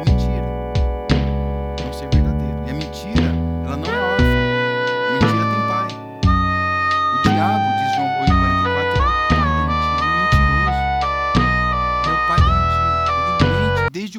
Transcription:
0.07 fingered electric bass B1, tonewheel organ G#3 B3 D4 F#4, kick, closed hi-hat
0.75 kick, closed hi-hat
1.09 fingered electric bass C#2, snare, closed hi-hat
1.78 snare, closed hi-hat
2.12 fingered electric bass D2, kick, closed hi-hat
2.81 closed hi-hat
3.15 fingered electric bass E2, snare, closed hi-hat
3.85 harmonica B4, snare, closed hi-hat
4.19 fingered electric bass B2, tonewheel organ D4 E4 G4 A#5, kick, closed hi-hat
4.52 tonewheel organ C#3 F#3 D#4 A4
4.87 closed hi-hat
5.21 fingered electric bass A2, harmonica A4 B4 D5, snare, closed hi-hat
5.89 closed hi-hat
6.23 fingered electric bass F#2, kick, closed hi-hat
6.27 harmonica D#5
6.91 closed hi-hat
7.24 fingered electric bass G#2, snare, closed hi-hat
7.29 harmonica G5
7.93 closed hi-hat
7.98 harmonica F#5
8.27 fingered electric bass F#2, tonewheel organ E4 G4 A#4 C#5, kick, closed hi-hat
8.32 harmonica D#5
8.61 tonewheel organ D#4 F#4 A4 B4
8.66 harmonica B4
8.96 kick, closed hi-hat
9.00 harmonica D#5
9.30 fingered electric bass D#2, snare, closed hi-hat
9.47 harmonica C#5
9.69 harmonica D5
9.98 harmonica D#5, closed hi-hat
10.32 fingered electric bass C#2, kick, closed hi-hat
10.69 harmonica F#5
11.01 harmonica D5, closed hi-hat
11.35 fingered electric bass B1, snare, closed hi-hat
11.39 harmonica D#5
11.73 harmonica D5
12.04 harmonica D#5, snare, closed hi-hat
12.37 fingered electric bass E1, tonewheel organ B3 D4 F#4 G#4, harmonica E5, kick, closed hi-hat
13.06 harmonica D5, closed hi-hat
13.40 fingered electric bass F#1, harmonica B4, snare, closed hi-hat
13.77 harmonica A#4

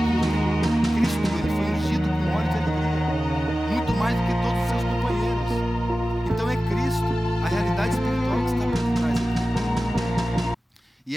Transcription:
Already playing: fingered electric bass D#2, grand piano D#3, cello A#3, violin section F#4, string section F#4 A#4 D#5 A#5
0.21 grand piano D#3, cello G#3, snare
0.62 grand piano D#3, cello A#3, snare
0.83 snare
1.03 grand piano D#3, cello G#3, snare
1.24 snare
1.42 fingered electric bass D#2, grand piano D#3, cello G#3, string section C#5 D#5 F#5 A#5
1.84 grand piano D#3, cello F#3
2.26 grand piano D#3, cello F3
2.67 grand piano D#3, cello D#3
3.08 cello C#3, grand piano D#3
3.48 grand piano D#3, cello D#3
3.87 fingered electric bass A#1, cello F3, grand piano A#3, string section F4 A#4
4.28 grand piano F4
4.69 grand piano A#3
5.09 grand piano F4
5.50 grand piano A#3
5.89 grand piano F4
6.29 fingered electric bass A1, grand piano A3, string section F4 A4 A5
6.71 grand piano F4
7.10 grand piano A3
7.51 cello F3, grand piano F4
7.92 grand piano A3, cello C4
8.32 cello B3, grand piano F4
8.72 fingered electric bass A#1, grand piano A#3, cello A#3, string section D#4 A#4 F#5 A#5, snare
8.95 snare
9.13 grand piano F#4, snare
9.35 snare
9.54 cello G#3, grand piano A#3, snare
9.76 snare
9.94 fingered electric bass A#1, cello F3, grand piano A#3, string section D4 F5, snare
10.17 snare
10.35 grand piano F4, snare

